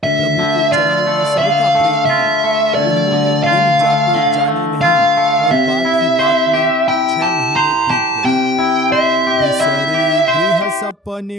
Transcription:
0.04 1.75 D2 soft
0.04 0.72 E5 medium
0.39 1.40 D3 soft
0.72 2.08 F4 soft
0.72 1.38 D5 medium
1.07 1.74 A3 soft
1.38 3.11 D3 soft
1.38 2.04 F5 medium
1.75 2.43 A3 soft
2.06 2.74 E5 medium
2.10 3.45 F4 soft
2.44 3.79 A3 soft
2.75 4.48 D2 soft
2.75 3.43 D5 medium
3.12 4.13 D3 soft
3.44 4.82 F4 soft
3.44 4.43 F5 soft
3.80 4.47 A3 soft
4.14 5.51 D3 soft
4.48 5.16 A3 soft
4.81 5.51 F4 soft
4.81 5.51 F5 soft
5.17 5.51 A3 soft
5.51 7.21 C3 soft
5.51 6.88 E5 medium
5.85 6.86 E4 soft
6.19 7.55 C5 soft
6.53 7.21 G4 soft
6.88 8.57 E4 soft
6.88 7.23 G5 medium
7.22 7.89 G4 soft
7.22 7.56 A5 medium
7.56 8.91 C5 soft
7.56 7.90 A#5 medium
7.90 9.26 G4 soft
7.90 8.22 A5 medium
8.24 9.94 C3 soft
8.24 8.89 G5 medium
8.59 9.59 E4 soft
8.92 10.27 C5 soft
8.92 9.45 E5 medium
9.27 9.93 G4 soft
9.45 9.60 D5 medium
9.61 10.91 E4 soft
9.61 10.58 E5 soft
9.94 10.60 G4 soft
10.28 10.91 C5 soft
10.61 10.91 G4 soft

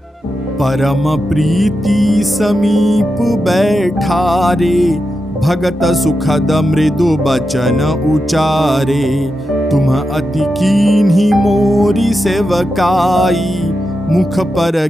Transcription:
0.24 2.04 C2 soft
0.24 0.71 D3 soft
0.47 0.84 C5 soft
0.70 1.16 C3 soft
0.70 1.07 D4 soft
0.93 1.30 C5 soft
1.15 1.53 G2 soft
1.15 1.63 B2 soft
1.39 1.62 A2 soft
1.61 1.99 G2 soft
1.61 2.06 C3 soft
1.85 2.22 C5 soft
2.05 2.45 G2 soft
2.05 3.00 D3 soft
2.32 2.68 C5 soft
2.54 2.91 D4 soft
2.76 3.14 C5 soft
2.98 3.37 G2 soft
2.98 3.75 C3 soft
2.98 3.93 D5 medium
3.23 3.48 A2 soft
3.47 3.86 G2 soft
3.72 3.96 C5 soft
3.95 5.77 C2 soft
3.95 4.22 D2 soft
3.95 5.78 G5 soft
4.20 4.46 G2 soft
4.42 5.17 G2 soft
4.42 4.68 C3 soft
4.66 4.88 D3 soft
4.87 5.13 C3 soft
4.87 5.63 D4 soft
5.11 5.38 G2 soft
5.35 5.62 D2 soft
5.35 6.09 C5 soft
5.60 5.81 G2 soft
5.80 7.61 C2 soft
5.80 6.05 C3 soft
5.80 7.15 E5 medium
6.04 6.28 D3 soft
6.26 7.01 G2 soft
6.26 6.53 C3 soft
6.51 6.75 G2 soft
6.74 6.99 D2 soft
6.74 7.47 D4 soft
6.97 7.20 G2 soft
7.18 7.43 C3 soft
7.18 7.65 C5 soft
7.18 7.62 D5 soft
7.41 7.65 D3 soft
7.65 9.45 D2 soft
7.65 7.89 G2 soft
7.65 9.02 C5 medium
7.87 8.11 C3 soft
8.10 8.36 D3 soft
8.10 8.85 D3 soft
8.35 8.58 G3 soft
8.57 8.80 D3 soft
8.57 9.31 D4 soft
8.79 9.04 C3 soft
9.03 9.26 G2 soft
9.03 9.76 C5 soft
9.24 9.47 C3 soft
9.48 11.29 D2 soft
9.48 9.72 D3 soft
9.48 10.36 D5 medium
9.70 9.95 G3 soft
9.93 10.20 D3 soft
9.93 10.68 D3 soft
10.18 10.41 C3 soft
10.39 10.63 G2 soft
10.39 11.15 D4 soft
10.39 11.29 D5 medium
10.62 10.86 C3 soft
10.84 11.10 D3 soft
10.84 11.34 C5 soft
11.08 11.30 G3 soft
11.31 13.12 C2 soft
11.31 11.56 G2 soft
11.31 13.11 G5 medium
11.55 11.80 C3 soft
11.78 12.53 G2 soft
11.78 12.03 D3 soft
12.01 12.27 G3 soft
12.25 12.48 D3 soft
12.25 12.98 D4 soft
12.47 12.70 C3 soft
12.69 12.94 G2 soft
12.69 13.44 C5 soft
12.93 13.15 C3 soft
13.15 14.68 C2 soft
13.15 13.40 D3 soft
13.15 14.04 E5 medium
13.38 13.62 G3 soft
13.61 14.35 G2 soft
13.61 13.87 D3 soft
13.85 14.09 C3 soft
14.07 14.32 G2 soft
14.07 14.68 D4 soft
14.07 14.68 D5 soft
14.31 14.56 C3 soft
14.54 14.68 D3 soft
14.54 14.68 C5 soft

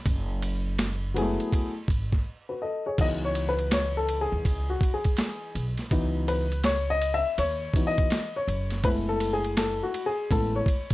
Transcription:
0.06 1.35 F#1 loud
0.06 kick loud
0.06 ride medium
0.42 ride medium
0.79 snare loud
0.79 hi-hat pedal medium
0.79 ride medium
1.14 1.70 F#3 medium
1.14 1.24 G#3 soft
1.14 1.71 B3 medium
1.14 1.72 E4 medium
1.14 1.72 G#4 medium
1.14 ride medium
1.22 1.74 A3 medium
1.40 ride soft
1.53 kick medium
1.53 ride medium
1.88 2.17 G#1 medium
1.88 kick medium
1.88 ride medium
2.13 kick medium
2.13 snare soft
2.49 2.62 F#4 soft
2.49 2.61 B4 medium
2.62 2.85 A4 soft
2.62 2.84 D#5 medium
2.86 3.21 G#4 medium
2.86 3.21 C#5 medium
2.98 4.28 C#2 loud
2.98 5.87 E3 medium
2.98 5.87 F#3 soft
2.98 5.88 B3 soft
2.98 5.88 D#4 medium
2.98 3.06 D#5 loud
2.98 kick loud
2.98 crash medium
2.98 ride medium
3.25 3.49 C#5 medium
3.35 ride medium
3.49 3.73 B4 medium
3.59 ride soft
3.71 3.95 C#5 medium
3.71 snare loud
3.71 hi-hat pedal medium
3.71 ride medium
3.97 4.22 A4 medium
4.09 ride medium
4.21 4.71 G#4 medium
4.32 4.42 D#2 medium
4.45 4.74 C#2 medium
4.45 kick medium
4.45 ride medium
4.70 4.95 F#4 medium
4.81 kick loud
4.81 ride soft
4.94 5.63 G#4 medium
5.04 kick medium
5.04 ride soft
5.17 snare loud
5.17 hi-hat pedal soft
5.17 ride medium
5.55 5.73 B1 medium
5.55 ride soft
5.77 snare soft
5.77 ride soft
5.91 7.21 C#2 loud
5.91 6.44 E3 medium
5.91 6.44 F#3 medium
5.91 6.44 B3 medium
5.91 6.44 D#4 medium
5.91 kick loud
5.91 ride medium
6.28 6.66 B4 medium
6.28 ride medium
6.52 ride soft
6.64 6.90 C#5 loud
6.64 snare loud
6.64 hi-hat pedal medium
6.64 ride medium
6.90 7.12 D#5 loud
7.02 ride medium
7.14 7.39 E5 loud
7.38 7.66 D#2 medium
7.38 7.84 C#5 loud
7.38 ride medium
7.74 8.08 E3 soft
7.74 8.08 F#3 soft
7.74 8.08 B3 soft
7.74 8.08 D#4 medium
7.74 kick medium
7.74 ride medium
7.87 8.37 D#5 loud
7.98 kick medium
7.98 ride soft
8.10 snare loud
8.10 hi-hat pedal soft
8.10 ride medium
8.36 8.86 C#5 medium
8.48 9.80 F#1 medium
8.48 ride soft
8.70 snare soft
8.70 ride soft
8.84 9.90 G#3 medium
8.84 9.90 A3 medium
8.84 9.90 B3 soft
8.84 9.90 E4 medium
8.84 8.90 B4 loud
8.84 kick loud
8.84 ride medium
9.09 9.34 A4 medium
9.20 ride medium
9.33 9.58 G#4 medium
9.44 ride soft
9.57 9.82 A4 medium
9.57 snare loud
9.57 hi-hat pedal medium
9.57 ride medium
9.83 10.07 F#4 medium
9.94 ride medium
10.06 10.31 G#4 medium
10.30 10.59 A1 medium
10.30 10.63 G#3 soft
10.30 10.63 A3 soft
10.30 10.63 B3 soft
10.30 10.64 E4 soft
10.30 10.56 A4 medium
10.30 kick medium
10.30 ride medium
10.56 10.93 C#5 medium
10.66 kick medium
10.66 ride medium
10.90 ride soft

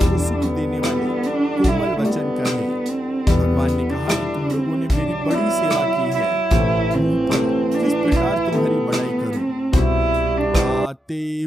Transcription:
0.00 3.23 E2 medium
0.00 4.58 D3 medium
0.00 3.23 E3 soft
0.00 0.63 G3 medium
0.00 0.45 D4 medium
0.00 0.64 E4 medium
0.00 0.64 D5 medium
0.00 kick medium
0.00 closed hi-hat medium
0.42 1.28 B3 medium
0.42 closed hi-hat soft
0.82 1.77 G3 medium
0.82 1.78 E4 soft
0.82 1.78 D5 medium
0.82 cross-stick medium
0.82 closed hi-hat medium
1.23 1.69 D4 medium
1.23 closed hi-hat soft
1.64 1.98 E4 medium
1.64 kick medium
1.64 closed hi-hat medium
1.99 2.10 A3 medium
2.05 2.99 G3 medium
2.05 2.90 B3 medium
2.05 2.99 E4 soft
2.05 3.00 D5 medium
2.05 closed hi-hat soft
2.45 cross-stick medium
2.45 closed hi-hat medium
2.86 3.30 C4 medium
2.86 closed hi-hat soft
3.27 6.47 E2 medium
3.27 6.47 E2 soft
3.27 6.47 E3 medium
3.27 3.90 G3 medium
3.27 3.91 B3 medium
3.27 3.90 E4 medium
3.27 3.90 D5 medium
3.27 kick medium
3.27 closed hi-hat medium
3.68 closed hi-hat soft
3.89 4.52 D4 medium
4.07 5.02 G3 medium
4.07 5.02 E4 soft
4.07 5.03 E5 medium
4.07 cross-stick medium
4.07 closed hi-hat medium
4.50 4.91 C4 medium
4.50 closed hi-hat soft
4.89 6.53 F#3 medium
4.89 kick medium
4.89 closed hi-hat medium
4.93 5.36 D4 medium
5.30 6.24 B3 medium
5.30 6.24 E4 soft
5.30 6.24 D5 medium
5.30 closed hi-hat soft
5.34 6.13 E4 medium
5.70 cross-stick medium
5.70 closed hi-hat medium
6.11 6.96 E4 medium
6.11 closed hi-hat soft
6.50 9.70 A1 medium
6.50 9.70 A2 medium
6.50 9.47 E3 medium
6.50 7.14 A3 medium
6.50 7.14 G4 medium
6.50 7.14 C5 medium
6.50 kick medium
6.50 closed hi-hat medium
6.91 7.76 C4 medium
6.91 closed hi-hat soft
7.30 8.24 A3 medium
7.30 8.24 G4 medium
7.30 8.24 C5 medium
7.30 cross-stick medium
7.30 closed hi-hat medium
7.71 8.17 D4 medium
7.71 closed hi-hat soft
8.11 kick medium
8.11 closed hi-hat medium
8.16 8.56 E4 medium
8.51 9.46 A3 medium
8.51 9.38 B3 medium
8.51 9.45 G4 medium
8.51 9.46 A4 medium
8.51 closed hi-hat soft
8.92 cross-stick medium
8.92 closed hi-hat medium
9.33 9.78 C4 medium
9.33 closed hi-hat soft
9.72 10.86 C2 medium
9.72 10.36 B2 medium
9.72 10.86 C3 medium
9.72 10.86 G3 medium
9.72 10.36 E4 medium
9.72 10.36 C5 medium
9.72 kick medium
9.72 closed hi-hat medium
9.77 10.39 E4 medium
10.14 closed hi-hat soft
10.37 10.86 D4 medium
10.53 10.86 E4 soft
10.53 10.86 B4 medium
10.53 10.86 C5 medium
10.53 kick medium
10.53 cross-stick medium
10.53 closed hi-hat medium

